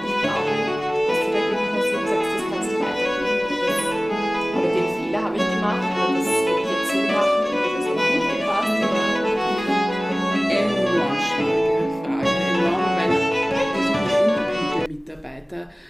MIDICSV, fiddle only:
0, 0, Header, 1, 2, 480
1, 0, Start_track
1, 0, Key_signature, 3, "major"
1, 0, Tempo, 428571
1, 251, Time_signature, 2, 2, 24, 8
1, 16641, End_track
2, 0, Start_track
2, 0, Title_t, "Fiddle"
2, 0, Program_c, 0, 110
2, 44, Note_on_c, 0, 71, 88
2, 270, Note_on_c, 0, 73, 100
2, 287, Note_off_c, 0, 71, 0
2, 402, Note_on_c, 0, 69, 89
2, 418, Note_off_c, 0, 73, 0
2, 530, Note_on_c, 0, 68, 92
2, 546, Note_off_c, 0, 69, 0
2, 757, Note_on_c, 0, 66, 72
2, 774, Note_off_c, 0, 68, 0
2, 877, Note_off_c, 0, 66, 0
2, 899, Note_on_c, 0, 66, 70
2, 1006, Note_off_c, 0, 66, 0
2, 1017, Note_on_c, 0, 69, 82
2, 1226, Note_on_c, 0, 71, 90
2, 1243, Note_off_c, 0, 69, 0
2, 1364, Note_on_c, 0, 69, 79
2, 1381, Note_off_c, 0, 71, 0
2, 1487, Note_off_c, 0, 69, 0
2, 1494, Note_on_c, 0, 68, 86
2, 1690, Note_off_c, 0, 68, 0
2, 1730, Note_on_c, 0, 71, 90
2, 1957, Note_off_c, 0, 71, 0
2, 1964, Note_on_c, 0, 71, 82
2, 2172, Note_on_c, 0, 73, 92
2, 2189, Note_off_c, 0, 71, 0
2, 2292, Note_off_c, 0, 73, 0
2, 2299, Note_on_c, 0, 69, 75
2, 2468, Note_on_c, 0, 68, 83
2, 2484, Note_off_c, 0, 69, 0
2, 2677, Note_on_c, 0, 66, 75
2, 2694, Note_off_c, 0, 68, 0
2, 2795, Note_off_c, 0, 66, 0
2, 2801, Note_on_c, 0, 66, 68
2, 2919, Note_off_c, 0, 66, 0
2, 2932, Note_on_c, 0, 69, 83
2, 3168, Note_on_c, 0, 71, 94
2, 3185, Note_off_c, 0, 69, 0
2, 3275, Note_off_c, 0, 71, 0
2, 3282, Note_on_c, 0, 71, 88
2, 3419, Note_on_c, 0, 73, 94
2, 3436, Note_off_c, 0, 71, 0
2, 3623, Note_off_c, 0, 73, 0
2, 3630, Note_on_c, 0, 71, 82
2, 3871, Note_off_c, 0, 71, 0
2, 3894, Note_on_c, 0, 71, 92
2, 4119, Note_on_c, 0, 73, 104
2, 4135, Note_off_c, 0, 71, 0
2, 4242, Note_on_c, 0, 71, 79
2, 4259, Note_off_c, 0, 73, 0
2, 4388, Note_on_c, 0, 69, 81
2, 4405, Note_off_c, 0, 71, 0
2, 4587, Note_off_c, 0, 69, 0
2, 4594, Note_on_c, 0, 68, 77
2, 4866, Note_on_c, 0, 71, 76
2, 4882, Note_off_c, 0, 68, 0
2, 5074, Note_off_c, 0, 71, 0
2, 5090, Note_on_c, 0, 69, 82
2, 5775, Note_off_c, 0, 69, 0
2, 6029, Note_on_c, 0, 73, 95
2, 6149, Note_off_c, 0, 73, 0
2, 6164, Note_on_c, 0, 73, 76
2, 6270, Note_off_c, 0, 73, 0
2, 6396, Note_on_c, 0, 71, 70
2, 6493, Note_off_c, 0, 71, 0
2, 6500, Note_on_c, 0, 69, 91
2, 6624, Note_off_c, 0, 69, 0
2, 6640, Note_on_c, 0, 66, 86
2, 6861, Note_off_c, 0, 66, 0
2, 6882, Note_on_c, 0, 69, 75
2, 6974, Note_off_c, 0, 69, 0
2, 6981, Note_on_c, 0, 69, 101
2, 7246, Note_on_c, 0, 71, 93
2, 7263, Note_off_c, 0, 69, 0
2, 7362, Note_on_c, 0, 69, 83
2, 7379, Note_off_c, 0, 71, 0
2, 7445, Note_off_c, 0, 69, 0
2, 7451, Note_on_c, 0, 73, 86
2, 7717, Note_on_c, 0, 76, 92
2, 7734, Note_off_c, 0, 73, 0
2, 7946, Note_on_c, 0, 74, 104
2, 7963, Note_off_c, 0, 76, 0
2, 8062, Note_off_c, 0, 74, 0
2, 8069, Note_on_c, 0, 74, 106
2, 8294, Note_off_c, 0, 74, 0
2, 8334, Note_on_c, 0, 73, 74
2, 8429, Note_on_c, 0, 71, 96
2, 8446, Note_off_c, 0, 73, 0
2, 8557, Note_on_c, 0, 66, 83
2, 8574, Note_off_c, 0, 71, 0
2, 8805, Note_on_c, 0, 69, 77
2, 8822, Note_off_c, 0, 66, 0
2, 8903, Note_off_c, 0, 69, 0
2, 8910, Note_on_c, 0, 71, 108
2, 9149, Note_off_c, 0, 71, 0
2, 9183, Note_on_c, 0, 71, 88
2, 9293, Note_on_c, 0, 73, 81
2, 9310, Note_off_c, 0, 71, 0
2, 9421, Note_on_c, 0, 74, 87
2, 9437, Note_off_c, 0, 73, 0
2, 9663, Note_on_c, 0, 76, 87
2, 9680, Note_off_c, 0, 74, 0
2, 9891, Note_on_c, 0, 73, 96
2, 9908, Note_off_c, 0, 76, 0
2, 10006, Note_off_c, 0, 73, 0
2, 10012, Note_on_c, 0, 73, 88
2, 10255, Note_on_c, 0, 71, 74
2, 10272, Note_off_c, 0, 73, 0
2, 10334, Note_off_c, 0, 71, 0
2, 10334, Note_on_c, 0, 71, 52
2, 10357, Note_on_c, 0, 69, 81
2, 10373, Note_off_c, 0, 71, 0
2, 10478, Note_off_c, 0, 69, 0
2, 10495, Note_on_c, 0, 66, 81
2, 10737, Note_on_c, 0, 68, 81
2, 10754, Note_off_c, 0, 66, 0
2, 10831, Note_off_c, 0, 68, 0
2, 10847, Note_on_c, 0, 68, 99
2, 11076, Note_off_c, 0, 68, 0
2, 11108, Note_on_c, 0, 71, 77
2, 11196, Note_off_c, 0, 71, 0
2, 11225, Note_on_c, 0, 69, 70
2, 11332, Note_on_c, 0, 73, 86
2, 11349, Note_off_c, 0, 69, 0
2, 11593, Note_on_c, 0, 76, 89
2, 11610, Note_off_c, 0, 73, 0
2, 11828, Note_on_c, 0, 74, 102
2, 11845, Note_off_c, 0, 76, 0
2, 11933, Note_off_c, 0, 74, 0
2, 11951, Note_on_c, 0, 74, 88
2, 12171, Note_on_c, 0, 73, 76
2, 12188, Note_off_c, 0, 74, 0
2, 12295, Note_on_c, 0, 71, 78
2, 12312, Note_off_c, 0, 73, 0
2, 12406, Note_off_c, 0, 71, 0
2, 12421, Note_on_c, 0, 68, 81
2, 12659, Note_on_c, 0, 71, 65
2, 12676, Note_off_c, 0, 68, 0
2, 12771, Note_on_c, 0, 69, 84
2, 12788, Note_off_c, 0, 71, 0
2, 13232, Note_off_c, 0, 69, 0
2, 13723, Note_on_c, 0, 73, 109
2, 13831, Note_off_c, 0, 73, 0
2, 13868, Note_on_c, 0, 73, 96
2, 14051, Note_on_c, 0, 69, 68
2, 14067, Note_off_c, 0, 73, 0
2, 14110, Note_on_c, 0, 71, 77
2, 14127, Note_off_c, 0, 69, 0
2, 14204, Note_on_c, 0, 69, 72
2, 14221, Note_off_c, 0, 71, 0
2, 14309, Note_off_c, 0, 69, 0
2, 14316, Note_on_c, 0, 66, 79
2, 14556, Note_on_c, 0, 69, 81
2, 14573, Note_off_c, 0, 66, 0
2, 14654, Note_off_c, 0, 69, 0
2, 14660, Note_on_c, 0, 69, 109
2, 14900, Note_off_c, 0, 69, 0
2, 14930, Note_on_c, 0, 71, 90
2, 15036, Note_on_c, 0, 69, 85
2, 15053, Note_off_c, 0, 71, 0
2, 15138, Note_off_c, 0, 69, 0
2, 15146, Note_on_c, 0, 73, 85
2, 15382, Note_off_c, 0, 73, 0
2, 15396, Note_on_c, 0, 76, 92
2, 15620, Note_on_c, 0, 74, 118
2, 15637, Note_off_c, 0, 76, 0
2, 15746, Note_off_c, 0, 74, 0
2, 15767, Note_on_c, 0, 74, 100
2, 15997, Note_on_c, 0, 73, 82
2, 16014, Note_off_c, 0, 74, 0
2, 16103, Note_on_c, 0, 71, 87
2, 16120, Note_off_c, 0, 73, 0
2, 16227, Note_off_c, 0, 71, 0
2, 16245, Note_on_c, 0, 66, 94
2, 16486, Note_on_c, 0, 69, 70
2, 16503, Note_off_c, 0, 66, 0
2, 16583, Note_on_c, 0, 71, 116
2, 16600, Note_off_c, 0, 69, 0
2, 16641, Note_off_c, 0, 71, 0
2, 16641, End_track
0, 0, End_of_file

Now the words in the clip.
ich brauche wen. Hast du da irgendwas, wo du sagst, das kannst du weitergeben oder das oder den Fehler habe ich gemacht oder das würde ich jetzt so machen oder das hat gut gepasst mhm. oder enorm schwierige Frage, enorm, weil wir suchen ja immer gute Mitarbeiter.